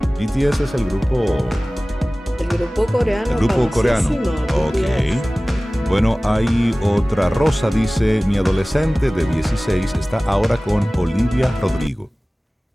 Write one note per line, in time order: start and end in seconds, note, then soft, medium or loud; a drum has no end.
0.00 0.12 B1 loud
0.00 2.00 F#3 medium
0.00 1.98 C#4 medium
0.00 2.00 D#4 medium
0.00 5.94 B4 medium
0.00 2.00 D#5 medium
0.00 kick loud
0.00 closed hi-hat soft
0.16 closed hi-hat soft
0.28 0.37 F#1 medium
0.28 closed hi-hat medium
0.40 0.49 F#1 medium
0.40 closed hi-hat medium
0.53 0.62 F#1 loud
0.53 kick loud
0.53 clap loud
0.53 closed hi-hat medium
0.65 closed hi-hat soft
0.77 0.87 F#1 medium
0.77 closed hi-hat medium
0.90 0.99 F#1 medium
0.90 closed hi-hat soft
1.02 1.11 B1 loud
1.02 kick loud
1.02 closed hi-hat medium
1.15 closed hi-hat soft
1.27 1.36 B1 medium
1.27 closed hi-hat medium
1.39 1.49 B1 medium
1.39 kick medium
1.39 closed hi-hat medium
1.52 1.61 F#1 loud
1.52 kick loud
1.52 clap loud
1.52 closed hi-hat medium
1.64 closed hi-hat soft
1.77 1.86 F#1 medium
1.77 closed hi-hat medium
1.89 1.98 F#1 medium
1.89 closed hi-hat medium
2.01 2.11 A1 loud
2.01 3.98 A3 medium
2.01 3.98 B3 medium
2.01 3.98 E4 medium
2.01 5.94 E5 medium
2.01 kick loud
2.01 closed hi-hat soft
2.14 closed hi-hat soft
2.26 2.35 A1 medium
2.26 closed hi-hat medium
2.38 2.48 A1 medium
2.38 closed hi-hat medium
2.51 2.60 A2 loud
2.51 kick loud
2.51 clap loud
2.51 closed hi-hat medium
2.63 closed hi-hat soft
2.76 2.85 A1 medium
2.76 closed hi-hat medium
2.88 2.97 A2 medium
2.88 closed hi-hat soft
3.01 3.10 A1 loud
3.01 kick loud
3.01 closed hi-hat soft
3.13 closed hi-hat soft
3.25 3.35 A1 loud
3.25 closed hi-hat medium
3.38 3.47 A1 medium
3.38 closed hi-hat soft
3.50 3.59 A1 loud
3.50 kick loud
3.50 clap loud
3.50 closed hi-hat soft
3.63 closed hi-hat soft
3.75 3.84 A1 medium
3.75 closed hi-hat medium
3.87 3.97 E1 medium
3.87 closed hi-hat soft
4.00 4.09 E1 loud
4.00 7.93 A3 medium
4.00 5.96 B3 medium
4.00 5.96 E4 medium
4.00 kick loud
4.00 closed hi-hat soft
4.12 closed hi-hat soft
4.24 4.34 B1 medium
4.24 closed hi-hat medium
4.37 4.46 B1 medium
4.37 closed hi-hat soft
4.49 4.58 B1 loud
4.49 kick loud
4.49 clap loud
4.49 closed hi-hat soft
4.62 closed hi-hat soft
4.74 4.83 B1 medium
4.74 closed hi-hat medium
4.87 4.96 B1 medium
4.87 closed hi-hat soft
4.99 5.08 E1 loud
4.99 kick loud
4.99 closed hi-hat soft
5.11 clap soft
5.11 closed hi-hat soft
5.24 5.33 B1 medium
5.24 closed hi-hat medium
5.36 5.45 B1 medium
5.36 kick medium
5.36 closed hi-hat soft
5.49 5.58 B1 loud
5.49 kick loud
5.49 clap loud
5.49 closed hi-hat soft
5.61 closed hi-hat soft
5.73 5.82 B1 medium
5.73 closed hi-hat medium
5.86 5.95 B1 medium
5.86 closed hi-hat soft
5.98 6.07 F#1 medium
5.98 9.91 C#4 medium
5.98 7.95 F#4 medium
5.98 7.95 G#4 medium
5.98 7.95 C#5 medium
5.98 kick loud
5.98 closed hi-hat soft
6.11 closed hi-hat soft
6.23 6.32 F#1 medium
6.23 closed hi-hat medium
6.35 6.44 F#1 medium
6.35 closed hi-hat soft
6.48 6.57 F#2 loud
6.48 kick loud
6.48 clap loud
6.48 closed hi-hat soft
6.60 closed hi-hat soft
6.72 6.82 F#1 medium
6.72 closed hi-hat medium
6.85 6.94 F#2 medium
6.85 closed hi-hat soft
6.97 7.06 F#1 loud
6.97 kick loud
6.97 closed hi-hat medium
7.10 closed hi-hat soft
7.22 7.31 F#1 medium
7.22 closed hi-hat medium
7.34 7.44 F#1 medium
7.34 closed hi-hat soft
7.47 7.56 F#1 loud
7.47 kick loud
7.47 clap loud
7.47 closed hi-hat soft
7.59 closed hi-hat soft
7.72 7.81 F#1 medium
7.72 closed hi-hat medium
7.84 7.93 E1 medium
7.84 closed hi-hat soft
7.96 8.06 B1 medium
7.96 9.93 F#3 medium
7.96 9.93 D#4 medium
7.96 11.87 B4 medium
7.96 9.93 D#5 medium
7.96 kick loud
7.96 closed hi-hat soft
8.09 closed hi-hat soft
8.21 8.30 F#1 medium
8.21 closed hi-hat medium
8.34 8.43 F#1 medium
8.34 closed hi-hat soft
8.46 8.55 F#1 loud
8.46 kick loud
8.46 clap loud
8.46 closed hi-hat medium
8.58 closed hi-hat soft
8.71 8.80 F#1 medium
8.71 closed hi-hat medium
8.83 8.92 F#1 medium
8.83 closed hi-hat medium
8.96 9.05 B1 loud
8.96 kick loud
8.96 closed hi-hat medium
9.08 closed hi-hat soft
9.20 9.30 B1 medium
9.20 closed hi-hat medium
9.33 9.42 B1 medium
9.33 kick medium
9.33 closed hi-hat soft
9.45 9.54 F#1 loud
9.45 kick loud
9.45 clap loud
9.45 closed hi-hat soft
9.58 closed hi-hat soft
9.70 9.79 F#1 medium
9.70 closed hi-hat medium
9.82 9.92 F#1 medium
9.82 closed hi-hat medium
9.95 10.04 A1 loud
9.95 11.87 A3 medium
9.95 11.87 B3 medium
9.95 11.87 E4 medium
9.95 11.87 E5 medium
9.95 kick loud
9.95 closed hi-hat soft
10.07 closed hi-hat soft
10.19 10.29 A1 medium
10.19 closed hi-hat medium
10.32 10.41 A1 medium
10.32 closed hi-hat medium
10.44 10.54 A2 loud
10.44 kick loud
10.44 clap loud
10.44 closed hi-hat medium
10.57 closed hi-hat soft
10.69 10.78 A1 medium
10.69 closed hi-hat medium
10.82 10.91 A2 medium
10.82 closed hi-hat medium
10.94 11.03 A1 loud
10.94 kick loud
10.94 closed hi-hat medium
11.06 closed hi-hat soft
11.19 11.28 A1 medium
11.19 closed hi-hat loud
11.31 11.40 A1 medium
11.31 closed hi-hat medium
11.43 11.53 A1 loud
11.43 kick loud
11.43 clap loud
11.43 closed hi-hat medium
11.56 closed hi-hat soft
11.68 11.78 A1 medium
11.68 closed hi-hat loud
11.81 11.87 E1 medium
11.81 closed hi-hat medium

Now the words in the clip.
BTS es el grupo el grupo coreano. El grupo coreano. Ok. Bueno, hay otra. Rosa dice, mi adolescente de 16 está ahora con Olivia Rodrigo.